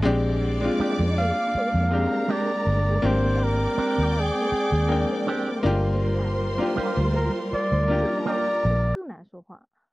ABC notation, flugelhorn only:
X:1
M:4/4
L:1/8
Q:"Swing 16ths" 1/4=80
K:Bbmix
V:1 name="Flugelhorn"
z3 f3 d2 | c B2 A4 z | z3 B d2 d2 |]